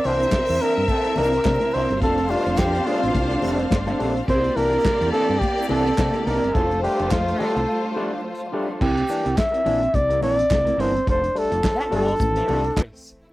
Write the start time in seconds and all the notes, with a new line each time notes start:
Already playing: C4 A#4 E5
0.04 C2 E3 A#3 D4 C5, muted clean electric guitar stroke, open hi-hat
0.19 A#3 C4 D4 E4 A#4, closed hi-hat
0.31 C3, muted clean electric guitar stroke, kick, snare, clap, closed hi-hat, high conga
0.47 E2 C4 E4 A#4, closed hi-hat
0.60 E3 A#3 C4 D4 E4 A#4, open hi-hat
0.76 G2 A#3 D4, muted clean electric guitar stroke, closed hi-hat
0.88 A4, muted clean electric guitar stroke, kick, closed hi-hat, muted conga
1.04 C4 E4 A#4, closed hi-hat
1.16 C2 E3 A#3 C4 D4 E4 A#4, open hi-hat, muted conga, low conga
1.32 muted clean electric guitar stroke, closed hi-hat
1.45 C3 A#3 D4, kick, snare, clap, closed hi-hat, high conga
1.60 C3 C4 E4 A#4, closed hi-hat, high conga
1.73 C2 A#3 C4 D4 E4 A#4 C5, open hi-hat
1.90 G1, muted clean electric guitar stroke, closed hi-hat
1.99 F1 F3 C4 D4 A4 C5 F5, kick, closed hi-hat
2.18 muted clean electric guitar stroke, closed hi-hat
2.29 G3 A3 D4 F4, muted clean electric guitar stroke, open hi-hat, muted conga
2.46 F1 A3 C4 D4 A4, closed hi-hat
2.57 F2 G4, muted clean electric guitar stroke, kick, snare, clap, closed hi-hat, high conga
2.74 C4 D4 A4, closed hi-hat
2.86 G3 A3 C4 D4 F4 A4, open hi-hat
3.03 A1, muted clean electric guitar stroke, closed hi-hat
3.14 C2, muted clean electric guitar stroke, kick, closed hi-hat, muted conga
3.31 C4 D4 A4, closed hi-hat
3.42 F1 G3 A3 C4 D4 A4, open hi-hat, muted conga, low conga
3.59 muted clean electric guitar stroke, closed hi-hat
3.71 G1, muted clean electric guitar stroke, kick, snare, clap, closed hi-hat, high conga
3.87 C4 D4 A4, closed hi-hat, high conga
3.99 A#1 G3 A3 C4 D4 A4, open hi-hat
4.16 muted clean electric guitar stroke, closed hi-hat
4.27 C2 C3 A#3 C4 E4 G4 A#4 C5 D5, kick, closed hi-hat
4.44 muted clean electric guitar stroke, closed hi-hat
4.56 C2 E3 A#3 D4 A#4, muted clean electric guitar stroke, open hi-hat, muted conga
4.72 A#3 C4 D4 E4 A#4, closed hi-hat
4.85 C3, kick, snare, clap, closed hi-hat, high conga
5.01 E2 C4 E4 A#4, closed hi-hat
5.12 E3 A#3 C4 D4 E4 A4 A#4, open hi-hat
5.28 G2 A#3 D4, muted clean electric guitar stroke, closed hi-hat
5.39 G4, kick, closed hi-hat
5.43 muted conga
5.57 C4 E4 A#4, closed hi-hat
5.68 C2 E3 A#3 C4 D4 E4 A4 A#4, open hi-hat, muted conga, low conga
5.86 muted clean electric guitar stroke, closed hi-hat
5.98 C3 A#3 D4, muted clean electric guitar stroke, kick, snare, clap, closed hi-hat, high conga
6.13 C3 C4 E4 A#4, closed hi-hat, high conga
6.26 C2 A#3 C4 D4 E4 A#4, open hi-hat
6.43 G1, muted clean electric guitar stroke, closed hi-hat
6.54 F1 F3 A3 D4 F4 A4 C5, kick, closed hi-hat
6.70 muted clean electric guitar stroke, closed hi-hat
6.83 G3 A3 D4 G4, muted clean electric guitar stroke, open hi-hat
6.99 F1 A3 D4 F4 A4, closed hi-hat
7.11 F2 F4, muted clean electric guitar stroke, kick, snare, clap, closed hi-hat, high conga
7.28 D4 F4 A4, closed hi-hat
7.39 G3 A3 D4 F4 A4, open hi-hat, low conga
7.56 C2, muted clean electric guitar stroke, closed hi-hat
7.68 muted clean electric guitar stroke
7.84 D4 F4 A4
7.96 G3 A3 D4 F4 A4
8.13 muted clean electric guitar stroke
8.24 muted clean electric guitar stroke
8.41 muted clean electric guitar stroke
8.52 G3 A3 D4 F4 A4
8.68 D4 F4 A4
8.81 C2 C3 C4 E4 G4 A#4, kick, crash
8.97 A#3 D4, muted clean electric guitar stroke, closed hi-hat
9.09 E3 A#3 D4, muted clean electric guitar stroke, open hi-hat, muted conga
9.24 C2 C4 E4 A#4, closed hi-hat
9.37 E5, muted clean electric guitar stroke, kick, snare, clap, closed hi-hat, high conga
9.52 C4 E4 A#4, closed hi-hat
9.64 A#1 E3 A#3 C4 D4 E4 A#4, open hi-hat, low conga
9.81 muted clean electric guitar stroke, closed hi-hat
9.94 C2 A#3 D4 D5, muted clean electric guitar stroke, kick, closed hi-hat, muted conga
10.09 C3 C4 E4 A#4, closed hi-hat
10.21 A#1 E3 A#3 C4 D4 E4 A#4 D5, open hi-hat, muted conga, low conga
10.37 muted clean electric guitar stroke, closed hi-hat
10.50 C2 A#3 D4, muted clean electric guitar stroke, kick, snare, clap, closed hi-hat, high conga
10.65 C3 C4 E4 A#4, closed hi-hat, high conga
10.78 G1 E3 A#3 C4 D4 E4 A#4 C5, open hi-hat
10.94 muted clean electric guitar stroke, closed hi-hat
11.06 F1 F3 D4 F4 A4 C5, kick, closed hi-hat
11.23 A3 D4, muted clean electric guitar stroke, closed hi-hat
11.34 G3 A3 D4, muted clean electric guitar stroke, open hi-hat
11.38 A4
11.50 F1 D4 F4 A4, closed hi-hat
11.63 muted clean electric guitar stroke, kick, snare, clap, closed hi-hat, high conga
11.78 D4 F4 A4, closed hi-hat
11.91 G1 G3 A3 D4 F4 A4, open hi-hat
11.96 A4
12.08 muted clean electric guitar stroke, closed hi-hat
12.20 A1 A3 D4, muted clean electric guitar stroke, kick, closed hi-hat, muted conga
12.35 F3 D4 F4 A4, closed hi-hat
12.47 C2 G3 A3 D4 F4 A4, open hi-hat, muted conga, low conga
12.64 muted clean electric guitar stroke, closed hi-hat
12.76 F2 F3, muted clean electric guitar stroke, kick, snare, clap, closed hi-hat, high conga